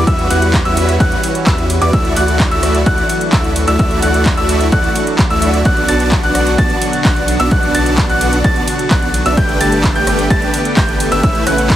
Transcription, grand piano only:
0.07 E6
0.30 F#6
0.65 E6
1.00 F#6
1.47 E6
1.82 D6
1.93 E6
2.16 F#6
2.51 E6
2.86 F#6
3.33 E6
3.68 E6
3.79 E6
4.03 F#6
4.37 E6
4.72 F#6
5.30 E6
5.65 F#6
5.89 A6
6.23 F#6
6.58 A6
7.05 F#6
7.40 E6
7.51 F#6
7.75 A6
8.09 F#6
8.44 A6
8.91 F#6
9.26 E6
9.37 G6
9.61 A6
9.96 G6
10.30 A6
10.77 G6
11.12 E6
11.23 E6
11.47 F#6

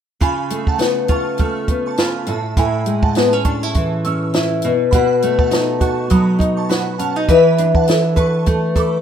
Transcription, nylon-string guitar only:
0.21 C#3 F4
0.50 A3
0.78 B3
1.09 F4
1.40 A3
1.69 B3
1.99 F4
2.27 A2
2.57 A2 E4
2.86 G#3
3.16 B3
3.33 C#4
3.45 D4
3.63 E4
3.76 E3
4.06 C#4
4.35 E4
4.65 B2
4.94 B2 F#4
5.23 A3
5.51 D#4
5.81 F#4
6.10 F#3
6.39 D#4
6.70 F#4
6.99 C#4
7.16 D#4
7.29 E3 B4
7.59 D4
7.88 A4
8.16 B4
8.47 A3
8.75 A4

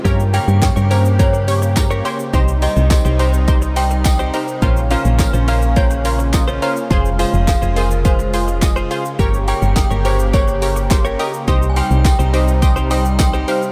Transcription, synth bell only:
0.34 G5
0.62 G5
0.91 C5
1.19 C#5
2.62 D#5
2.91 D#5
3.20 C5
3.77 G5
4.05 G5
4.34 C5
4.91 F5
5.48 F5
5.77 C#5
7.19 F5
7.48 F5
7.77 A#4
8.05 C5
9.48 G5
9.77 G5
10.05 C5
10.34 C#5
11.70 G#5
11.77 G5
12.05 G5
12.34 C5
12.91 G5
13.19 G5
13.48 C5

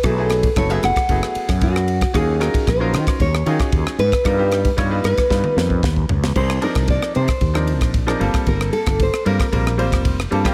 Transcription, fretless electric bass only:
0.04 B1
0.56 F#1
0.83 F#1
0.96 muted fretless electric bass stroke
1.09 F#1
1.36 muted fretless electric bass stroke
1.49 F#2
2.15 D#2
2.54 muted fretless electric bass stroke
2.67 A#1
2.93 D#3
3.20 D#2
3.46 D#3
3.60 muted fretless electric bass stroke
3.72 D#2
3.98 G#2
4.25 G2
4.78 G2
5.04 G2
5.31 G2
5.56 F2
5.83 D#2
6.09 C#2
6.36 C2
6.75 C2
7.16 C3
7.41 D#2
7.81 A#1
8.21 G1
8.34 muted fretless electric bass stroke
8.47 G1
8.87 G1
9.26 G2
9.53 A#1
9.92 F1
10.32 G2
10.45 muted fretless electric bass stroke

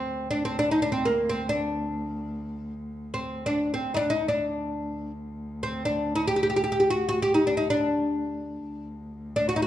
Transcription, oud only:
Already playing: C4
0.31 D4
0.45 C4
0.59 D4
0.71 D#4
0.82 D4
0.92 C4
1.05 A#3
1.29 C4
1.49 D4
3.14 C4
3.46 D4
3.74 C4
3.94 D4 D#4
4.10 D#4
4.28 D4
5.63 C4
5.85 D4
6.16 D#4
6.28 G4
6.36 G4
6.43 G4
6.50 G4
6.56 G4
6.64 G4
6.72 G4
6.80 G4
6.90 F#4
7.09 F#4
7.22 G4
7.34 D#4
7.47 D4
7.57 D#4
7.70 D4
9.36 D4
9.49 F#4
9.56 D#4
9.62 F#4

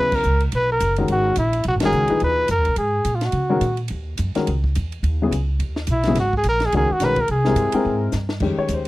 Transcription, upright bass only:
Already playing: D#2
0.25 C#2
0.53 B1
0.81 F#1
1.09 G#1
1.37 A#1
1.65 B1
1.75 G#1
1.83 F#1
1.92 C#2
2.10 muted upright bass stroke
2.22 D#2
2.49 F#2
2.58 D#2
2.67 B1
2.76 G#2
3.05 A#2
3.33 C#3
3.61 A#2
3.90 D#2
4.19 F#2
4.37 muted upright bass stroke
4.48 C#2
4.76 E2
5.03 D#2
5.31 C#2
5.59 D#2
5.88 B1
6.16 G#1
6.44 A#1
6.73 C#2
6.90 muted upright bass stroke
7.00 B1
7.29 C2
7.55 G2
7.73 muted upright bass stroke
7.85 G#2
8.13 G2
8.40 F2
8.57 muted upright bass stroke
8.69 D#2

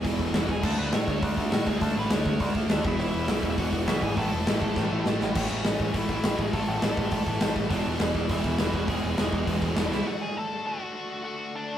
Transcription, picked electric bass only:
0.05 E1
0.19 E1
0.34 E1
0.48 E1
0.63 D2
0.78 D2
0.93 A2
1.08 D2
1.22 D2
1.37 D2
1.52 A2
1.67 D2
1.81 D2
1.96 A1
2.11 D2
2.25 D2
2.40 D2
2.55 D2
2.69 D#2
2.84 E1
2.99 E1
3.14 E1
3.29 B1
3.43 E1
3.58 E1
3.73 E1
3.88 B1
4.02 G#1
4.17 A1
4.32 E1
4.48 A1
4.62 A1
4.77 A1
4.92 A1
5.06 A1
5.21 A1
5.35 A1
5.51 A1
5.65 A1
5.80 A1
5.94 A1
6.09 A1
6.24 A1
6.39 A1
6.53 A1
6.68 A1
6.83 A1
6.97 A1
7.12 A1
7.27 A1
7.41 A1
7.56 A1
7.70 E1
7.85 E1
8.00 E1
8.15 E1
8.29 E1
8.45 E1
8.59 E1
8.73 E1
8.88 E1
9.03 E1
9.18 E1
9.33 E1
9.47 E1
9.62 E1
9.76 E1
9.91 C#2

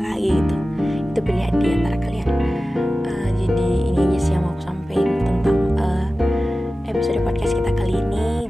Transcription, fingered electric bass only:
0.28 D#2
1.26 A#1
1.75 A#1
2.25 C#2
3.24 G#1
3.73 C#2
4.22 D#2
5.21 A#1
5.69 D2
6.19 C#2
7.18 G#1
7.66 G#1
8.16 D#2

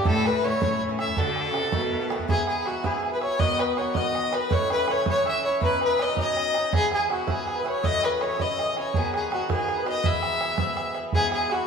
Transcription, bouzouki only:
0.04 A2 D3 A3 E4
0.13 D3 A3 E4
0.34 D3 A3 E4
0.43 A2 D3 A3 E4
0.61 A2 E3 C#4 E4
0.71 E3 C#4 E4
0.89 E3 C#4 E4
0.99 A2 E3 C#4 E4
1.17 A2 D3 A3 F#4
1.26 D3 A3 F#4
1.45 D3 A3 F#4
1.53 A2 D3 A3 F#4
1.71 B2 D#3 A3 F#4
1.81 D#3 A3 F#4
2.01 D#3 A3 F#4
2.09 B2 D#3 A3 F#4
2.28 G#2 E3 B3 E4
2.66 G#2 E3 B3 E4
2.84 G#2 E3 B3 E4
3.20 E3 B3 E4
3.39 B2 D#3 B3 F#4
3.78 B2 D#3 B3 F#4
3.95 B2 D#3 B3 F#4
4.33 D#3 B3 F#4
4.49 A2 E3 C#4 E4
4.87 A2 E3 C#4 E4
5.05 A2 E3 C#4 E4
5.43 E3 C#4 E4
5.60 B2 F#3 C#4 D#4
5.97 B2 F#3 C#4 D#4
6.17 B2 F#3 C#4 D#4
6.54 F#3 C#4 D#4
6.72 G#2 E3 B3 E4
7.09 G#2 E3 B3 E4
7.27 G#2 E3 B3 E4
7.64 E3 B3 E4
7.83 A2 E3 C#4 E4
8.21 A2 E3 C#4 E4
8.40 A2 E3 C#4 E4
8.77 E3 C#4 E4
8.95 G#2 D#3 B3 F#4
9.30 G#2 D#3 B3 F#4
9.49 G#2 D#3 B3 F#4
9.85 D#3 B3 F#4
10.03 G#2 E3 B3 E4
10.40 G#2 E3 B3 E4
10.58 G#2 E3 B3 E4
10.95 E3 B3 E4
11.14 G#2 E3 B3 E4
11.51 G#2 E3 B3 E4

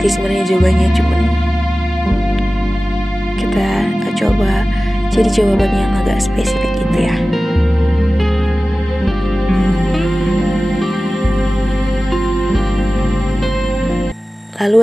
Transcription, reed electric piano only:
Already playing: G3 A#3 D4 F4
2.06 G3 A#3
2.12 D4 F4
3.36 G3 A#3
3.42 D4 F4
5.12 G3 A#3 D4
5.17 F4
5.53 G3 A#3
5.60 D4 F4
6.84 F3 A#3
6.90 D4 F4
9.01 G3 A#3
9.08 D4 F4
10.32 G3 A#3
10.38 D4 F4
12.50 G3 A#3
12.56 D4 F4
13.80 F3 A#3
13.86 D4 F4

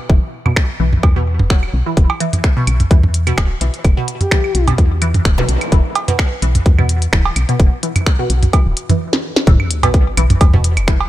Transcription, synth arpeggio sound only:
0.10 E3
0.46 B2
0.80 E3
1.16 B2
1.50 F#3
1.86 E3
2.20 E3
2.57 B2
2.91 E3
3.27 B2
3.61 E3
3.97 B2
4.31 E3
4.68 B2
5.02 E3
5.38 B2
5.72 E3
6.08 B2
6.42 E3
6.79 B2
7.13 E3
7.49 B2
7.83 E3
8.19 B2
8.53 E3
8.90 E3
9.47 E3
9.83 B2
10.17 E3
10.54 B2
10.88 E3

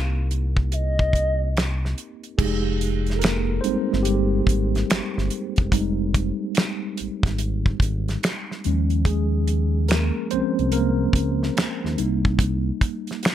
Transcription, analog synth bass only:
Already playing: C2
2.40 F1
3.67 G1
3.93 G1
4.48 G#1
4.92 G1
5.18 G1
5.59 E1
5.73 F1
7.00 G#1
7.24 G#1
7.81 G#1
8.66 D#2
10.33 C2
10.59 C2
11.14 C#2
11.58 D#2
11.85 D#2
12.00 C2

